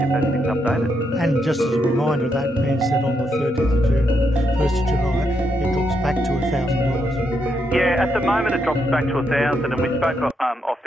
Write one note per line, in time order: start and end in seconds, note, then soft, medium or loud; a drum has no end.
0.00 0.17 C#3 medium
0.00 0.67 C#3 soft
0.00 0.22 C#4 soft
0.00 1.09 C#4 medium
0.00 0.11 F#5 soft
0.00 kendang high soft
0.10 0.22 C#5 soft
0.21 0.30 B3 soft
0.21 0.67 B3 medium
0.21 0.33 B4 soft
0.21 kendang high soft
0.21 kendang low soft
0.33 0.44 C#5 soft
0.44 0.55 A#4 soft
0.44 kendang low soft
0.55 0.67 B4 soft
0.66 2.04 A#2 medium
0.66 1.59 A#3 soft
0.66 1.13 A#3 soft
0.66 0.78 A#4 medium
0.66 kendang high soft
0.66 kendang low soft
0.78 0.90 B4 soft
0.78 kendang slap soft
0.90 1.01 A#4 soft
1.01 1.13 B4 soft
1.01 kendang slap soft
1.12 1.21 B3 soft
1.12 1.60 C#4 soft
1.12 1.24 C#5 soft
1.25 1.36 B4 soft
1.36 1.48 A#4 soft
1.36 kendang low soft
1.47 1.59 B4 soft
1.59 2.57 A#3 soft
1.59 2.08 A#3 soft
1.59 1.71 A#4 medium
1.59 3.03 A#4 medium
1.59 kendang high soft
1.72 1.84 F#4 soft
1.72 kendang slap soft
1.84 1.96 F4 soft
1.84 kendang high soft
1.95 2.07 A#4 soft
1.95 kendang slap soft
2.07 2.56 B3 soft
2.07 2.16 B3 soft
2.07 2.19 B4 soft
2.07 kendang high soft
2.20 2.32 A#4 soft
2.20 kendang slap soft
2.32 2.44 C#5 medium
2.32 kendang low soft
2.44 2.57 B4 soft
2.44 kendang slap soft
2.56 4.06 A#2 medium
2.56 3.58 C#3 soft
2.56 3.06 C#4 medium
2.56 2.69 C#5 soft
2.56 kendang low soft
2.69 2.82 F5 soft
2.69 kendang slap soft
2.81 2.94 F#5 medium
2.94 3.07 C#5 soft
2.94 kendang slap soft
3.07 3.58 B3 soft
3.07 3.15 B3 soft
3.07 3.19 B4 soft
3.19 3.32 C#5 soft
3.19 kendang slap soft
3.32 3.45 A#4 medium
3.45 3.58 B4 soft
3.45 kendang slap soft
3.58 4.61 A#3 soft
3.58 4.10 A#3 soft
3.58 3.71 A#4 soft
3.58 5.09 A#4 medium
3.58 kendang high soft
3.58 kendang low soft
3.63 6.67 A#1 loud
3.71 3.84 B4 soft
3.71 kendang slap soft
3.84 3.97 C#5 soft
3.84 kendang low soft
3.96 4.09 B4 soft
3.96 kendang slap soft
4.08 4.18 B3 soft
4.08 4.61 C#4 soft
4.08 4.22 C#5 soft
4.08 kendang high soft
4.21 4.35 B4 soft
4.21 kendang slap soft
4.36 4.48 F5 soft
4.36 kendang high soft
4.48 4.61 C#5 soft
4.48 kendang slap soft
4.55 4.87 A#5 medium
4.61 5.63 F#3 soft
4.61 5.13 F#4 soft
4.61 4.74 F#5 soft
4.74 4.87 A#5 soft
4.85 5.00 F5 soft
4.85 5.05 F#5 medium
4.85 kendang low soft
4.99 5.13 F#5 soft
5.03 5.27 F5 medium
5.13 5.21 B3 soft
5.13 5.65 F4 soft
5.13 5.26 F5 soft
5.13 kendang low soft
5.26 5.39 C#5 soft
5.26 6.39 F#5 medium
5.26 kendang slap soft
5.39 5.52 F5 soft
5.39 kendang high soft
5.51 5.65 C#5 soft
5.51 kendang slap soft
5.64 6.68 F#3 soft
5.64 7.16 F#4 medium
5.64 6.17 F#4 soft
5.64 5.77 F#5 soft
5.64 kendang high soft
5.64 kendang low soft
5.77 5.90 A#5 soft
5.77 kendang slap soft
5.91 6.04 F5 soft
5.91 kendang low soft
6.04 6.17 F#5 soft
6.04 kendang slap soft
6.16 6.25 B3 soft
6.16 6.69 F4 soft
6.16 6.29 F5 medium
6.16 kendang high soft
6.29 6.42 F#5 soft
6.29 kendang slap soft
6.37 6.55 F5 soft
6.42 6.55 F5 soft
6.42 kendang high soft
6.54 6.68 F#5 soft
6.54 kendang slap soft
6.68 8.20 B2 medium
6.68 7.71 C#3 soft
6.68 7.21 C#4 soft
6.68 6.81 C#5 soft
6.68 6.82 F#5 soft
6.80 6.94 B4 soft
6.80 6.94 F5 soft
6.92 7.07 A#4 soft
6.92 7.03 F#5 medium
6.92 kendang low soft
7.03 7.20 B4 soft
7.03 7.14 F5 soft
7.15 7.32 A#4 soft
7.15 7.28 F5 soft
7.19 7.71 A#3 soft
7.19 7.28 B3 soft
7.19 kendang low soft
7.26 7.38 F#5 soft
7.32 7.45 F#4 soft
7.32 kendang slap soft
7.39 7.55 F#5 soft
7.46 7.59 A#4 soft
7.53 8.80 F5 soft
7.58 7.71 F#4 soft
7.58 kendang slap soft
7.71 8.75 B3 soft
7.71 8.24 B3 medium
7.71 7.84 B4 soft
7.71 9.23 B4 medium
7.71 kendang high soft
7.71 kendang low soft
7.84 7.97 C#5 soft
7.84 kendang slap soft
7.97 8.11 F5 soft
7.97 kendang low soft
8.10 8.23 C#5 soft
8.10 kendang slap soft
8.23 8.31 B3 soft
8.23 8.76 F4 soft
8.23 8.36 F5 medium
8.23 kendang high soft
8.36 8.49 F#5 soft
8.36 kendang slap soft
8.49 8.62 F5 soft
8.49 kendang high soft
8.62 8.75 F#5 soft
8.62 kendang slap soft
8.74 10.26 B2 medium
8.74 9.78 C#3 soft
8.74 9.27 C#4 medium
8.74 8.88 C#5 soft
8.88 9.01 B4 soft
9.01 9.14 A#4 soft
9.01 kendang low soft
9.15 9.27 B4 soft
9.27 9.79 A#3 soft
9.27 9.35 B3 soft
9.27 9.40 A#4 soft
9.27 kendang low soft
9.40 9.53 F#4 soft
9.40 kendang slap soft
9.53 9.66 A#4 soft
9.53 kendang high soft
9.65 9.79 F#4 soft
9.65 kendang slap soft
9.77 10.31 B3 soft
9.77 10.30 B3 soft
9.77 10.31 B4 medium
9.77 9.92 B4 medium
9.77 kendang high soft
9.77 kendang low soft
9.91 10.05 C#5 soft
9.91 kendang slap soft
10.04 10.17 A#4 soft
10.04 kendang low soft
10.17 10.30 B4 soft
10.17 kendang slap soft